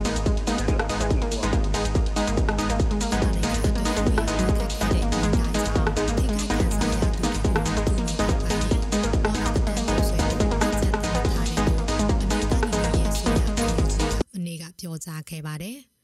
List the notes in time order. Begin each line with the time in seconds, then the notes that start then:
0.05 G#1 G#3 A#3 B3 D#4, open hi-hat, ride, shaker
0.16 G#1, closed hi-hat, ride, shaker
0.26 G#3, kick, closed hi-hat, ride, shaker
0.37 G#1, closed hi-hat, ride
0.47 G#3 A#3 B3 D#4, open hi-hat, ride, shaker
0.58 G#1, closed hi-hat, ride, shaker
0.68 G#3, kick, closed hi-hat, ride, shaker
0.79 G#1 A#3, cross-stick, closed hi-hat, ride
0.89 G#1 G#3 B3 D#4, open hi-hat, ride, shaker
1.01 G#1 G#3, closed hi-hat, ride, shaker
1.11 kick, closed hi-hat, ride, shaker
1.22 G#1 A#3, closed hi-hat, ride
1.32 open hi-hat, ride, shaker
1.43 G#1 G#3 B3 D#4, closed hi-hat, ride, shaker
1.53 A#3, kick, closed hi-hat, ride, shaker
1.64 G#1, closed hi-hat, ride
1.74 G#1 G#3 B3 D#4, open hi-hat, ride, shaker
1.85 G#1, closed hi-hat, ride, shaker
1.95 A#3, kick, closed hi-hat, ride, shaker
2.06 G#1, closed hi-hat, ride
2.16 G#3 B3 D#4, open hi-hat, ride, shaker
2.27 G#1 A#3, closed hi-hat, ride, shaker
2.37 kick, closed hi-hat, ride, shaker
2.49 G#1 G#3, cross-stick, closed hi-hat, ride
2.58 G#1 G#3 B3 D#4, open hi-hat, ride, shaker
2.70 G#1 A#3, closed hi-hat, ride, shaker
2.80 kick, closed hi-hat, ride, shaker
2.91 G#1 G#3, closed hi-hat, ride
3.01 A#3, open hi-hat, ride, shaker
3.12 G#1 G#3 B3 D#4, closed hi-hat, ride, shaker
3.22 G#3, kick, closed hi-hat, ride, shaker
3.33 G#1, closed hi-hat, ride
3.43 G#1 G#3 A#3 B3 D#4, open hi-hat, ride, shaker
3.54 G#1, closed hi-hat, ride, shaker
3.64 G#3, kick, closed hi-hat, ride, shaker
3.75 G#1 A#3, closed hi-hat, ride
3.85 G#3 B3 D#4, open hi-hat, ride, shaker
3.96 G#1 G#3, closed hi-hat, ride, shaker
4.06 kick, closed hi-hat, ride, shaker
4.18 G#1 E4, cross-stick, closed hi-hat, ride
4.28 G#1 G#3 B3 D#4, open hi-hat, ride, shaker
4.39 G#1 F#3, closed hi-hat, ride, shaker
4.49 G#3, kick, closed hi-hat, ride, shaker
4.60 G#1 A#3, closed hi-hat, ride
4.70 open hi-hat, ride, shaker
4.81 G#1 G#3 B3 D#4, closed hi-hat, ride, shaker
4.91 kick, closed hi-hat, ride, shaker
5.02 G#1 A#3, closed hi-hat, ride
5.12 G#1 G#3 B3 D#4, open hi-hat, ride, shaker
5.23 G#1 G#3, closed hi-hat, ride, shaker
5.33 A#3, kick, closed hi-hat, ride, shaker
5.44 G#1, closed hi-hat, ride
5.54 G#3 B3 D#4, open hi-hat, ride, shaker
5.65 G#1, closed hi-hat, ride, shaker
5.75 A#3, kick, closed hi-hat, ride, shaker
5.87 G#1, cross-stick, closed hi-hat, ride
5.97 G#1 G#3 B3 D#4, open hi-hat, ride, shaker
6.08 G#1 A#3, closed hi-hat, ride, shaker
6.18 kick, closed hi-hat, ride, shaker
6.29 G#1 G#3, closed hi-hat, ride
6.39 open hi-hat, ride, shaker
6.50 G#1 G#3 A#3 B3 D#4, closed hi-hat, ride, shaker
6.60 kick, closed hi-hat, ride, shaker
6.71 G#1 G#3, closed hi-hat, ride
6.81 G#1 G#3 A#3 B3 D#4, open hi-hat, ride, shaker
6.92 G#1, closed hi-hat, ride, shaker
7.02 G#3, kick, closed hi-hat, ride, shaker
7.13 G#1, closed hi-hat, ride
7.23 G#3 A#3 B3 D#4, open hi-hat, ride, shaker
7.34 G#1, closed hi-hat, ride, shaker
7.44 G#3, kick, closed hi-hat, ride, shaker
7.56 G#1 A#3, cross-stick, closed hi-hat, ride
7.66 G#1 G#3 B3 D#4, open hi-hat, ride, shaker
7.77 G#1 G#3, closed hi-hat, ride, shaker
7.87 kick, closed hi-hat, ride, shaker
7.98 G#1 A#3, closed hi-hat, ride
8.08 open hi-hat, ride, shaker
8.19 G#1 G#3 B3 D#4, closed hi-hat, ride, shaker
8.29 A#3, kick, closed hi-hat, ride, shaker
8.40 G#1, closed hi-hat, ride
8.50 G#1 G#3 B3 D#4, open hi-hat, ride, shaker
8.61 G#1, closed hi-hat, ride, shaker
8.71 A#3, kick, closed hi-hat, ride, shaker
8.82 G#1, closed hi-hat, ride
8.92 G#3 B3 D#4, open hi-hat, ride, shaker
9.03 G#1 A#3, closed hi-hat, ride, shaker
9.13 kick, closed hi-hat, ride, shaker
9.25 G#1 G#3, cross-stick, closed hi-hat, ride
9.35 G#1 G#3 B3 D#4, open hi-hat, ride, shaker
9.46 G#1 A#3, closed hi-hat, ride, shaker
9.56 kick, closed hi-hat, ride, shaker
9.67 G#1 G#3, closed hi-hat, ride
9.77 A#3, open hi-hat, ride, shaker
9.88 G#1 G#3 B3 D#4, closed hi-hat, ride, shaker
9.98 G#3, kick, closed hi-hat, ride, shaker
10.09 G#1, closed hi-hat, ride
10.19 G#1 G#3 A#3 B3 D#4, kick, open hi-hat, ride, shaker
10.30 G#1, closed hi-hat, ride, shaker
10.40 G#3, kick, closed hi-hat, ride, shaker
10.51 G#1 A#3, closed hi-hat, ride
10.61 G#3 B3 D#4 G#4, cross-stick, open hi-hat, ride, shaker
10.72 G#1 G#3, closed hi-hat, ride, shaker
10.82 kick, closed hi-hat, ride, shaker
10.94 G#1 G#3, cross-stick, closed hi-hat, ride
11.04 G#1 G#3 B3 D#4, open hi-hat, ride, shaker
11.15 G#1 B3, closed hi-hat, ride, shaker
11.25 G#3, kick, closed hi-hat, crash, ride, shaker
11.36 G#1 A#3, closed hi-hat, ride
11.46 open hi-hat, ride, shaker
11.57 G#1 G#3 B3 D#4, closed hi-hat, ride, shaker
11.67 kick, closed hi-hat, ride, shaker
11.78 G#1 A#3, closed hi-hat, ride
11.88 G#1 G#3 B3 D#4, open hi-hat, ride, shaker
11.99 G#1 G#3, closed hi-hat, ride, shaker
12.09 A#3, kick, closed hi-hat, ride, shaker
12.20 G#1, closed hi-hat, ride
12.30 G#3 B3 D#4, open hi-hat, ride, shaker
12.42 G#1, closed hi-hat, ride, shaker
12.52 A#3, kick, closed hi-hat, ride, shaker
12.63 G#1, cross-stick, closed hi-hat, ride
12.73 G#1 G#3 B3 D#4, open hi-hat, ride, shaker
12.84 G#1 A#3, closed hi-hat, ride, shaker
12.94 kick, closed hi-hat, ride, shaker
13.05 G#1 G#3, closed hi-hat, ride
13.15 open hi-hat, ride, shaker
13.26 G#1 G#3 A#3 B3 D#4, closed hi-hat, ride, shaker
13.36 kick, closed hi-hat, ride, shaker
13.47 G#1 G#3, closed hi-hat, ride
13.57 G#1 G#3 A#3 B3 D#4, open hi-hat, ride, shaker
13.68 G#1, closed hi-hat, ride, shaker
13.78 G#3, kick, closed hi-hat, ride, shaker
13.89 G#1, closed hi-hat, ride
13.99 G#3 A#3 B3 D#4, open hi-hat, ride, shaker
14.11 G#1, closed hi-hat, ride, shaker